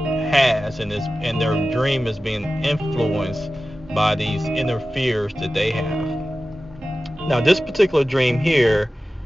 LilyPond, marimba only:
\new Staff \with { instrumentName = "Marimba" } { \time 4/4 \key c \dorian \tempo 4 = 164 ees''8 f''8 ees''8 r4 f''8 r8 a'8 | d''8 ees''8 d''8 r4 ees''8 r8 g'8 | d''8 ees''8 d''8 r4 ees''8 r8 g'8 | ees''8 f''8 ees''8 r4 f''8 r8 a'8 |
ees''8 f''8 ees''8 r4 f''8 r8 a'8 | d''8 ees''8 d''8 r4 ees''8 r8 g'8 | }